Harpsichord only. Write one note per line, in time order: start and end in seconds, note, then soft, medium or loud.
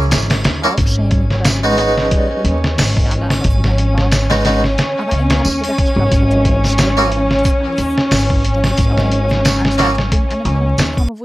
0.00 0.59 A#3 medium
0.00 0.59 C#4 medium
0.00 0.60 E4 medium
0.00 0.60 G#4 medium
0.64 0.71 A#3 medium
0.64 0.71 C#4 medium
0.64 0.72 E4 medium
0.64 0.72 F#4 medium
1.63 1.75 G#3 medium
1.63 1.75 B3 medium
1.63 1.75 D#4 medium
1.63 1.76 F#4 loud
1.77 4.25 G#3 medium
1.77 4.26 B3 medium
1.77 4.26 D#4 medium
1.77 4.27 F#4 medium
4.30 4.41 G#3 medium
4.30 4.42 B3 medium
4.30 4.42 D#4 medium
4.30 4.42 F#4 loud
4.45 4.60 G#3 medium
4.45 4.60 B3 medium
4.45 4.61 D#4 medium
4.45 4.61 F#4 loud
6.97 7.08 A#3 medium
6.97 7.08 C#4 medium
6.97 7.09 E4 medium
6.97 7.09 F#4 loud
9.78 9.93 A#3 medium
9.78 9.93 C#4 medium
9.78 9.94 E4 medium
9.78 9.94 F#4 medium